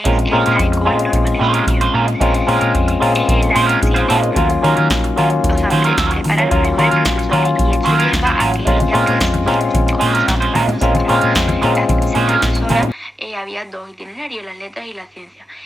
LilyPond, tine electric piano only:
\new Staff \with { instrumentName = "Tine electric piano" } { \time 4/4 \key bes \minor \tempo 4 = 112 << { r1 | r2. <ees' aes'>16 <f' c''>16 <aes' des''>16 <f' bes'>16~ | <f' bes'>16 r2. r8. | r1 |
r1 | r1 | } \\ { <aes c' des' f'>8 <aes c' des' f'>8 r8 <aes c' des' f'>4. r4 | <aes c' des' f'>8 <aes c' des' f'>8 r8 <aes c' des' f'>4. r4 | <ges bes des' f'>8 <ges bes des' ees'>8 r8 <ges bes des' f'>4. r4 | <ges bes des' f'>8 <ges bes des' f'>8 r8 <ges bes des' f'>4. r4 |
<aes c' des' f'>8 <aes c' des' f'>8 r8 <aes c' des' f'>4. r4 | <aes c' des' f'>8 <aes c' des' f'>8 r8 <aes c' des' f'>4. r4 | } >> }